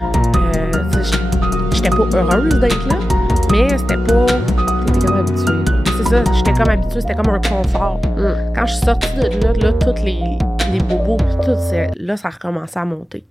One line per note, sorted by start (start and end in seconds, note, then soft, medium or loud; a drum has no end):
0.00 0.13 A#1 loud
0.00 0.36 F3 loud
0.00 0.14 A#3 medium
0.00 0.35 F5 loud
0.14 0.33 A#2 loud
0.14 0.34 A#3 medium
0.14 0.30 A#5 medium
0.14 kick loud
0.14 closed hi-hat medium
0.14 open hi-hat medium
0.24 closed hi-hat medium
0.34 0.75 D#1 loud
0.34 6.61 D#3 medium
0.34 3.46 F#3 medium
0.34 0.52 F#3 loud
0.34 3.46 A#4 medium
0.34 3.46 F5 medium
0.34 0.71 D#6 loud
0.34 kick loud
0.34 closed hi-hat medium
0.54 0.72 F#3 medium
0.54 closed hi-hat medium
0.73 0.92 D#2 loud
0.73 0.92 F#3 medium
0.73 0.89 F6 medium
0.73 closed hi-hat medium
0.93 1.31 A#1 loud
0.93 1.11 F#3 medium
0.93 1.09 F#6 medium
0.93 kick loud
0.93 closed hi-hat medium
1.12 1.31 F#3 medium
1.12 1.40 F6 medium
1.12 clap loud
1.12 closed hi-hat medium
1.32 1.70 D#1 loud
1.32 1.90 F#3 medium
1.32 kick medium
1.32 closed hi-hat medium
1.42 1.50 D#6 medium
1.52 2.51 F#4 medium
1.52 1.89 D#6 medium
1.52 closed hi-hat medium
1.72 2.48 A#1 loud
1.72 2.71 A#3 medium
1.72 kick loud
1.72 closed hi-hat soft
1.72 open hi-hat medium
1.78 closed hi-hat medium
1.85 closed hi-hat medium
1.92 2.09 F#3 loud
1.92 2.29 D#6 loud
1.92 closed hi-hat medium
2.11 2.29 F#3 medium
2.11 closed hi-hat medium
2.31 2.49 F#3 medium
2.31 2.47 F6 medium
2.31 closed hi-hat medium
2.50 2.89 D#1 loud
2.50 2.69 F#3 medium
2.50 2.66 F#6 medium
2.50 kick loud
2.50 closed hi-hat medium
2.70 2.88 F#3 loud
2.70 2.86 D#6 medium
2.70 clap loud
2.70 closed hi-hat medium
2.90 3.09 A#1 loud
2.90 3.48 F#3 medium
2.90 3.06 B5 medium
2.90 kick medium
2.90 closed hi-hat medium
3.10 3.29 D#1 loud
3.10 3.49 F#4 loud
3.10 3.26 A#5 loud
3.10 kick loud
3.10 closed hi-hat medium
3.30 3.49 D#2 loud
3.30 3.49 A#3 medium
3.30 3.45 A#5 medium
3.30 kick loud
3.30 closed hi-hat soft
3.36 closed hi-hat medium
3.43 closed hi-hat medium
3.49 4.06 B1 loud
3.49 3.68 F#3 loud
3.49 6.62 B3 medium
3.49 6.62 F#4 medium
3.49 6.62 B4 medium
3.49 3.87 D#6 loud
3.49 kick loud
3.49 closed hi-hat medium
3.69 3.87 F#3 medium
3.69 closed hi-hat medium
3.89 4.07 F#3 medium
3.89 4.04 F6 medium
3.89 closed hi-hat medium
4.08 4.40 B1 loud
4.08 4.27 F#3 medium
4.08 4.24 F#6 medium
4.08 kick loud
4.08 closed hi-hat medium
4.28 4.47 F#3 medium
4.28 4.56 F6 medium
4.28 clap loud
4.28 closed hi-hat loud
4.38 4.48 B2 loud
4.48 4.86 B1 loud
4.48 5.06 F#3 medium
4.48 kick medium
4.48 closed hi-hat medium
4.58 4.66 D#6 medium
4.67 5.66 F#5 medium
4.67 5.05 D#6 medium
4.67 closed hi-hat medium
4.87 5.63 F#2 loud
4.87 5.86 B3 medium
4.87 kick loud
4.87 closed hi-hat soft
4.87 open hi-hat medium
4.94 closed hi-hat medium
5.01 closed hi-hat medium
5.07 5.25 F#3 medium
5.07 5.44 D#6 loud
5.07 closed hi-hat medium
5.27 5.45 F#3 medium
5.27 closed hi-hat medium
5.47 5.65 F#3 medium
5.47 5.63 F6 loud
5.47 closed hi-hat medium
5.66 6.04 B1 loud
5.66 5.84 F#3 medium
5.66 5.82 F#6 medium
5.66 kick loud
5.66 closed hi-hat medium
5.86 6.04 F#3 medium
5.86 6.02 D#6 medium
5.86 clap loud
5.86 closed hi-hat medium
6.06 6.25 B1 loud
6.06 6.65 F#3 medium
6.06 6.21 B5 medium
6.06 kick medium
6.06 closed hi-hat medium
6.26 6.45 B1 loud
6.26 6.65 F#5 loud
6.26 6.41 A#5 medium
6.26 kick loud
6.26 closed hi-hat medium
6.45 6.64 B2 loud
6.45 6.65 B3 medium
6.45 6.61 A#5 medium
6.45 kick loud
6.45 closed hi-hat medium
6.45 open hi-hat medium
6.55 closed hi-hat medium
6.65 7.06 D#1 loud
6.65 7.02 D#5 loud
6.65 kick loud
7.05 7.23 D#2 loud
7.05 7.20 F5 medium
7.24 7.62 A#1 loud
7.24 7.40 F#5 medium
7.24 kick loud
7.44 7.72 F5 medium
7.44 clap loud
7.64 8.02 D#1 loud
7.64 kick medium
7.74 7.82 D#5 medium
7.84 8.21 D#5 medium
8.03 8.79 A#1 loud
8.03 kick loud
8.24 8.60 D#5 medium
8.63 8.78 F5 medium
8.82 9.20 D#1 loud
8.82 8.98 F#5 medium
8.82 kick loud
9.02 9.18 D#5 medium
9.02 clap loud
9.22 9.41 A#1 loud
9.22 9.37 B4 medium
9.22 kick medium
9.41 9.61 D#1 loud
9.41 9.57 A#4 medium
9.41 kick loud
9.61 9.80 D#2 loud
9.61 9.77 A#4 medium
9.61 kick loud
9.81 10.38 A#1 loud
9.81 10.18 D#5 medium
9.81 kick loud
10.21 10.36 F5 medium
10.40 10.71 A#1 loud
10.40 10.56 F#5 medium
10.40 kick loud
10.60 10.88 F5 medium
10.60 clap loud
10.70 10.79 A#2 loud
10.80 11.18 A#1 loud
10.80 kick medium
10.90 10.98 D#5 medium
10.99 11.37 D5 medium
11.19 11.94 F2 loud
11.19 kick loud
11.39 11.76 D5 loud
11.78 11.94 D#5 medium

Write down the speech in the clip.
Euh, j'étais pas heureuse d'être là, mais c'était pas. T'étais comme habituée, genre. C'est ça, j'étais comme habituée, c'était comme un confort. Mm. Quand je suis sortie de là, là, toutes les, les bobos, puis tout, là, ça a recommencé à monter.